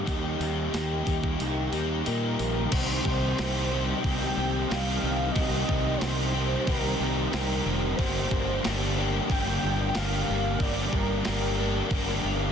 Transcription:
Already playing: A#3 G4 D#5 G5 D6
0.06 D#2 D#3 G3 A#3 D#4 G4, kick, open hi-hat
0.39 D#2 D#3 A#3 D#4 G4, open hi-hat
0.73 D#2 D#3 G3 A#3 D#4 G4, snare, open hi-hat
1.05 D#2 A#3 D#4 G4, kick, open hi-hat
1.24 kick
1.40 C2 D#3 G3 A#3 D#4, open hi-hat
1.72 D#2 G3 A#3 D#4 G4, open hi-hat
2.06 A#2 D#3 G3 A#3 D#4 G4 A#4, open hi-hat
2.39 A#1 A#3, open hi-hat
2.72 C2 C3 D#3 G3 C4 D#4 G4 C5 D#5 G5, kick, crash
2.76 A#4 C6
3.05 C2 D#3 C4 D#4, kick
3.09 G3
3.38 C2 C3 D#3 G3 A#3 C4 G4, snare, crash
3.43 D#4
3.71 G3 C4 D#4 G4
4.03 C2 C3 D#3 G3 A#3 C4 G5, kick, crash
4.07 D#4 G4
4.22 snare
4.37 C2 G3 C4 D#4 G4
4.68 C2 C3 D#3 G3 C4 D#4 G4 F5, snare, crash
5.03 C2 D#3 G3 C4 D#4
5.32 D#5, crash
5.36 C2 C3 D#3 G3 C4 D#4 G4, kick
5.69 C2 D#3 G3 C4 D#4, kick
5.97 C5
6.01 C2 C3 D#3 G3 A#3 C4 G4, snare, crash
6.05 D#4
6.34 G3 C4 D#4 G4
6.65 C2 C3 D#3 G3 A#3 G4 A#4, kick, crash
6.69 C4 D#4
7.00 C2 G3 C4 D#4 G4
7.31 C2 C3 D#3 G3 C4 A#4, snare, crash
7.36 D#4 G4
7.65 F1 D#3 G3 C4 D#4
7.96 G1 G2 D3 G3 A#3 C5, kick, crash
8.00 D4 G4 F5 D6
8.31 G1 G3 A#3 D4, kick
8.63 G1 D3 G3 A#3 G4, snare, crash
8.68 A#3 D4
8.96 A#3 D4 G4
9.00 G3
9.29 G1 G2 D3 G3 A#3 G4 G5, kick, crash
9.34 A#3 D4
9.48 snare
9.62 G1 A#3 D4 F4
9.68 G3
9.94 G1 D3 G3 A#3 D4 G4 F5, snare, crash
10.26 G1 A#3 D4
10.31 G3
10.60 G1 G2 D3 G3 A#3 D4 G4 D5, kick, crash
10.92 G1 G3 A#3 D4 A#4, kick
11.24 G1 D3 G3 A#3 D4, snare, crash
11.28 G4
11.58 G3 A#3 D4 G4
11.91 G1 G2 D3 G3 A#3 D4 G4, kick, crash
12.09 snare
12.23 G1 G3 A#3 D4 F4

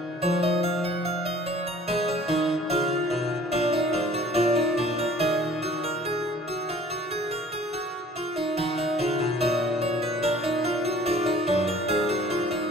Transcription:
Already playing: D#3 G#5
0.22 F3 C#5
0.43 D#5
0.63 F5
0.84 F#5
1.05 F5
1.26 D#5
1.46 C#5
1.67 A#5
1.88 G#3 B3 G#5
2.08 C#4
2.28 D#3 D#4
2.70 C#3 F4 F5
3.10 B2
3.52 A#2 D4 F5
3.73 D#4
3.93 G#2 F4
4.14 F#4
4.34 A#2 F4 D5
4.55 D#4
4.77 A#2 D4
4.99 A#4
5.19 D#3 G#4 D#5
5.62 F#4
5.84 A#4
6.05 G#4
6.48 F#4
6.69 F4
6.90 F#4
7.11 G#4
7.31 A#4
7.52 G#4
7.73 F#4
8.16 F4
8.36 D#4
8.57 D#3 D#4 F#5
8.78 D#4
8.99 C#3 F4
9.19 B2
9.41 A#2 F#4 D#5
9.82 C#5
10.02 B4
10.23 D4 A#4
10.44 D#4
10.64 F4
10.85 F#4
11.06 G#2 F4 D5
11.26 D#4
11.47 F#2 D4
11.67 A#4
11.88 G#2 G#4 F5
12.09 F#4
12.30 F4
12.51 D#4

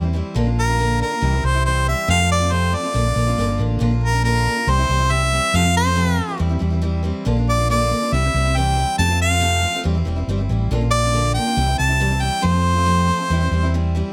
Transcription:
Already playing: E2
0.03 G3 C4 E4
0.13 E3 G3 C4 E4
0.35 A#1 A#2 D3 A#3 D4 F4
0.45 A#3 D4 F4
0.59 A#4
0.68 A#3 D4 F4
0.79 A#2 D3 A#3 D4 F4
1.00 D3 A#3 D4 F4 A#4
1.11 A#3 D4 F4
1.21 C2 C3 E3 G3 C4 E4
1.32 G3 C4 E4
1.43 C2 E3 G3 C4 E4 C5
1.55 G3 C4 E4
1.66 C3 E3 G3 C4 E4 C5
1.86 E3 G3 C4 E4 E5
2.08 F2 C3 F3 A3 C4 F4 F5
2.19 F3 A3 C4 F4
2.31 D5
2.40 F3 A3 C4 F4
2.50 F2 C3 F3 A3 C4 F4 C5
2.72 F3 A3 C4 F4 D5
2.83 F3 A3 C4 F4
2.93 A#1 A#2 D3 A#3 D4 F4
3.05 A#3 D4 F4
3.15 A#1 D3 A#3 D4 F4
3.27 A#3 D4 F4
3.38 G1 A#2 D3 A#3 D4 F4
3.48 A#3 D4 F4
3.58 A1 D3 A#3 D4 F4
3.79 A#1 A#2 D3 A#3 D4 F4
3.91 A#3 D4 F4
4.04 A#4
4.12 A#3 D4 F4
4.24 A#2 D3 A#3 D4 F4 A#4
4.45 D3 A#3 D4 F4
4.57 A#3 D4 F4
4.67 C2 C3 E3 G3 C4 E4 C5
4.79 G3 C4 E4
4.88 C2 E3 G3 C4 E4
4.99 G3 C4 E4
5.10 C3 E3 G3 C4 E4 E5
5.20 G3 C4 E4
5.31 E3 G3 C4 E4
5.54 F2 C3 F3 A3 C4 F4 F5
5.64 F3 C4 F4
5.77 C5
5.84 F3 A3 C4 F4
5.95 F2 C3 F3 A3 C4 F4
6.16 F3 A3 C4 F4
6.29 F3 A3 C4 F4
6.38 E2 E3 G3 C4 E4
6.49 G3 C4 E4
6.59 E2 E3 G3 C4 E4
6.70 G3 C4 E4
6.82 E3 G3 C4 E4
7.03 E3 G3 C4 E4
7.25 A#1 A#2 D3 A#3 D4 F4
7.37 A#3 D4 F4
7.49 D5
7.58 A#3 D4 F4
7.69 A#2 D3 A#3 D4 F4 D5
7.90 D3 A#3 D4 F4
8.02 A#3 D4 F4
8.12 C2 C3 E3 G3 C4 E4 E5
8.24 G3 C4 E4
8.34 C2 E3 G3 C4 E4
8.45 G3 C4 E4
8.57 C3 E3 G3 C4 E4 G5
8.76 E3 G3 C4 E4
8.98 F2 C3 F3 A3 C4 F4 A5
9.09 F3 A3 C4 F4
9.22 F5
9.29 F3 A3 C4 F4
9.40 F2 C3 F3 A3 C4 F4
9.62 F3 A3 C4 F4
9.73 F3 A3 C4 F4
9.84 E2 E3 G3 C4 E4
9.95 G3 C4 E4
10.05 E1 E3 G3 C4 E4
10.16 G3 C4 E4
10.28 G1 E3 G3 C4 E4
10.38 G3 C4 E4
10.49 A1 E3 G3 C4 E4
10.71 A#1 A#2 D3 A#3 D4 F4
10.81 A#3 D4 F4
10.91 D5
11.04 A#3 D4 F4
11.13 A#2 D3 A#3 D4 F4
11.34 D3 A#3 D4 F4 G5
11.46 A#3 D4 F4
11.56 C2 C3 E3 G3 C4 E4
11.68 G3 C4 E4
11.78 C2 E3 G3 C4 E4 A5
11.89 G3 C4 E4
12.00 C3 E3 G3 C4 E4
12.10 G3 C4 E4
12.20 E3 G3 C4 E4 G5
12.41 F2 C3 F3 A3 C4 F4 C5
12.53 F3 A3 C4 F4
12.74 F3 A3 C4 F4
12.85 F2 C3 F3 A3 C4 F4
13.07 F3 A3 C4 F4
13.18 F3 A3 C4 F4
13.30 E2 E3 G3 C4 E4
13.40 G3 C4 E4
13.51 E2 E3 G3 C4 E4
13.63 G3 C4 E4
13.74 E3 G3 C4 E4
13.95 E3 G3 C4 E4

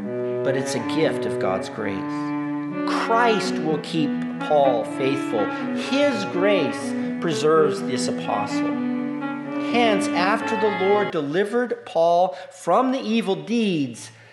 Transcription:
0.05 B2
0.54 C#3
0.77 D3
1.02 B2
1.50 C#3
1.75 D3
2.72 F#3 D4
2.96 C#4
3.44 B3
3.68 E3 A3
3.93 B3
4.40 C#4
4.64 D3 D4
4.89 E4
5.38 C#4
5.61 C#3 B3
5.85 C#4
6.09 B2
6.34 D4
6.57 C#3 C#4
6.83 B3
7.05 E3
7.31 A3
7.54 G3
7.78 B3
8.26 C#4
8.49 D3 D4
8.74 B3
9.21 C#4
9.44 C#3 D4
9.69 B2
9.93 A2
10.16 G2
10.41 A2 C#4 A4
10.65 G#4
10.88 B2

